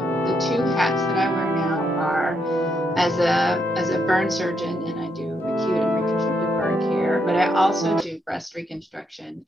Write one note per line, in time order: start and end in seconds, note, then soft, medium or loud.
0.00 0.57 C3 medium
0.00 0.57 E3 medium
0.00 0.57 A4 medium
0.58 0.71 C3 medium
0.58 1.16 E3 medium
0.58 1.72 E4 medium
0.58 1.45 G4 medium
0.88 1.18 B2 medium
1.17 1.45 C3 medium
1.17 1.75 G3 medium
1.46 1.77 E3 medium
1.46 1.75 G4 medium
1.76 2.07 D3 medium
1.76 2.14 F3 medium
1.76 2.37 D4 medium
1.76 2.14 A4 medium
2.05 2.36 F3 medium
2.35 2.64 E3 medium
2.35 2.98 E3 medium
2.35 2.96 B3 medium
2.35 2.98 B4 medium
2.65 2.95 D3 medium
2.96 5.07 A2 medium
2.96 3.26 C3 medium
2.96 5.08 E4 medium
2.96 5.12 C5 medium
3.26 3.59 F3 soft
3.57 3.87 E3 soft
3.88 4.19 D3 medium
4.19 4.33 E3 soft
4.50 4.80 F3 soft
4.81 4.94 E3 medium
5.12 5.41 E3 medium
5.41 5.70 C3 medium
5.41 6.28 A3 medium
5.41 5.98 E4 medium
5.41 5.98 E5 medium
5.73 6.04 D3 medium
6.01 6.61 E3 medium
6.01 6.63 A4 medium
6.01 6.60 C5 medium
6.31 6.64 A3 medium
6.61 7.20 G3 medium
6.61 7.21 B3 medium
6.61 7.21 G4 medium
6.61 6.75 D5 medium
6.90 7.78 B4 medium
7.21 7.82 F3 medium
7.21 7.80 D4 medium
7.21 7.50 A4 medium
7.51 7.80 G4 medium
7.79 8.01 E3 medium
7.79 8.01 E4 loud
7.79 8.01 G#4 medium
7.79 8.01 B4 medium